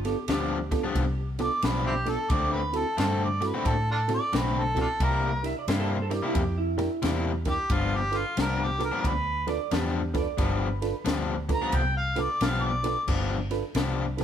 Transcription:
Already playing: G1
0.05 B3 D4 F4 G4 A4, snare, ride
0.28 D2 G2 F3 B3 D4 G4, snare, ride
0.71 B3 D4 F4 A4, muted overdriven electric guitar stroke, kick, snare, ride
0.84 G2 F3 B3 D4
0.95 C2, kick, ride
1.39 B3 D4 F4 A4 D5, muted overdriven electric guitar stroke, snare, ride
1.62 B1 G2 F3 B3 D4 B4, snare, ride
1.86 C4 E4 G4
2.06 B3 D4 F4 A4, muted overdriven electric guitar stroke, snare, ride
2.30 D2 D3 A3 C4 F#4 D5, kick, ride
2.52 B4
2.73 C4 E4 F#4 A4, snare, ride
2.97 G2 D3 A3 C4 D4 F4 F#4 A4, snare, ride
3.23 D5
3.41 C4 E4 F#4 A4, muted overdriven electric guitar stroke, snare, ride
3.46 B4
3.54 D3 A3 C4 F#4
3.65 A2 A4, kick, ride
3.91 D4 F4 A4
4.08 C4 E4 F#4 A4, muted overdriven electric guitar stroke, snare, ride
4.14 D5
4.33 B1 D3 A3 C4 F#4 B4, snare, ride
4.60 A4
4.75 C4 E4 F#4 A4, muted overdriven electric guitar stroke, kick, snare, ride
4.81 D4 F4 A4
5.00 C2 C3 G3 A#3 E4 A#4, kick, ride
5.43 D4 E4 G4 A#4 E5, snare, ride
5.59 D5
5.68 G2 C3 G3 A#3 E4 C5, snare, ride
5.80 A4
5.90 C5
6.02 A4
6.09 D4 E4 G4 A#4, muted overdriven electric guitar stroke, snare, ride
6.14 G4
6.23 C3 G3 A#3 E4
6.35 F2 G4, kick, ride
6.58 E4
6.77 D4 E4 G4 A#4, muted overdriven electric guitar stroke, snare, ride
7.02 E2 C3 G3 A#3 E4, snare, ride
7.45 D4 E4 G4 A#4, muted overdriven electric guitar stroke, kick, snare, ride
7.50 G4
7.70 G1 G2 F3 B3 D4 F4, kick, ride
7.96 G4
8.11 D4 F4 A4 B4, snare, ride
8.17 F4
8.37 C2 G2 F3 B3 D4, snare, ride
8.41 A#4
8.63 G4
8.78 D4 F4 A4 B4, muted overdriven electric guitar stroke, snare, ride
8.85 A#4
8.92 G2 F3 B3 D4
9.04 D2 B4, kick, ride
9.47 D4 F4 A4 B4 D5, muted overdriven electric guitar stroke, snare, ride
9.71 E2 G2 F3 B3 D4 G4, snare, ride
10.14 D4 F4 A4 B4, muted overdriven electric guitar stroke, kick, snare, ride
10.19 D5
10.38 G1 G2 F3 B3 D4, kick, snare, ride
10.42 B4
10.82 D4 F4 A4 B4, snare, ride
11.05 D2 G2 F3 B3 D4, snare, ride
11.49 D4 F4 A4 B4, muted overdriven electric guitar stroke, kick, snare, ride
11.54 A#5
11.62 G2 F3 B3 D4
11.72 C2 G5, kick, ride
11.97 F5
12.16 D4 F4 A4 B4, muted overdriven electric guitar stroke, snare, ride
12.20 D5
12.41 B1 G2 F3 B3 D4 F5, snare, ride
12.62 D5
12.83 D4 F4 A4 B4, muted overdriven electric guitar stroke, snare, ride
13.08 G1 G2 F3 B3 D4, kick, crash
13.51 D4 F4 A4 B4, snare, ride
13.75 C2 G2 F3 B3 D4, snare, ride
14.17 D4 F4 A4 B4, muted overdriven electric guitar stroke, snare, ride

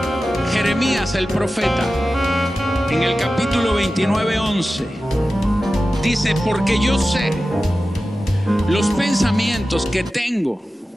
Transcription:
Already playing: D#2 C4
0.03 C#2, hi-hat pedal, ride
0.21 C#2 A#3 C#4 F#4 C5 F5, snare, ride
0.34 A#1 F2 C#4, ride
0.45 snare
0.56 snare
0.66 F1, hi-hat pedal, ride
0.84 G#3 C#4 F#4 C5, snare, ride
0.97 F#1, ride
1.29 G#1 G#3 C#4 F#4 C5, hi-hat pedal, ride
1.50 muted upright bass stroke
1.61 A#1 D#2 C4 C#4 F#4 C5 F5, ride
1.80 C#2 A#3, snare, ride
1.92 C#2, hi-hat pedal
2.13 F2 C#4
2.24 F2, ride
2.44 snare
2.56 F2 G#2 C#4, hi-hat pedal, ride
2.75 kick, ride
2.88 C#2 C3, ride
2.92 A#3
3.19 A#2, hi-hat pedal, ride
3.23 E2 C4
3.42 E2 C#4
3.51 G#2, snare, ride
3.71 muted upright bass stroke, kick
3.83 G2, hi-hat pedal, ride
4.01 D3 G#3 G4 C5 D#5
4.15 F2, ride
4.34 kick
4.46 D#2, hi-hat pedal, ride
4.66 snare, ride
4.78 C2, ride
4.99 C3
5.10 A#1 D#3 A#3 D#4 G#4 C5, hi-hat pedal, ride
5.30 G3, ride
5.42 G#1 G#3, ride
5.61 G3 C4 F4 A#4 D5, muted upright bass stroke, snare
5.73 G1 F3, hi-hat pedal, ride
5.93 D#3, snare, ride
6.05 G#1 D3, ride
6.27 D#3
6.36 A#1 F3, hi-hat pedal, ride
6.56 G3, ride
6.68 C2 G#3, ride
6.88 G3 C4 F4 A#4 D5
7.00 D2 F3, hi-hat pedal, ride
7.19 D#3, muted upright bass stroke, ride
7.32 D#2 D3, ride
7.51 G2 A#3 D#4 G#4 D#5
7.63 F2, hi-hat pedal, ride
7.95 G#2, ride
8.27 G2, hi-hat pedal, ride
8.46 G#3 A#3 D#4 G#4 C5
8.59 F2, ride
8.63 F3
8.69 snare
8.77 G#3 A#3 D#4 G#4 A#4, snare
8.90 D#2, hi-hat pedal, ride
8.95 G3
9.01 snare
9.10 snare, ride
9.22 G2, ride
9.33 snare
9.43 snare
9.53 C2, hi-hat pedal, ride
9.73 G3 C4 F4 A#4
9.85 A#1, ride
10.05 snare

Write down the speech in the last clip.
Jeremías el profeta en el capítulo 29, 11. Dice, porque yo sé los pensamientos que tengo